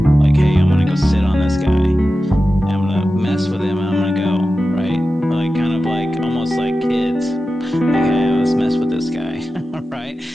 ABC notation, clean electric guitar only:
X:1
M:4/4
L:1/16
Q:"Swing 16ths" 1/4=93
K:Edor
V:1 name="Clean electric guitar"
D,2 F,2 B, C F,2 C2 F,2 A,2 G,,2 | G,,2 F,2 D2 F,2 D2 F,2 B,2 E,2 | E,2 B,2 G2 B,2 G2 B,2 D2 B,2 | [E,B,DG]16 |]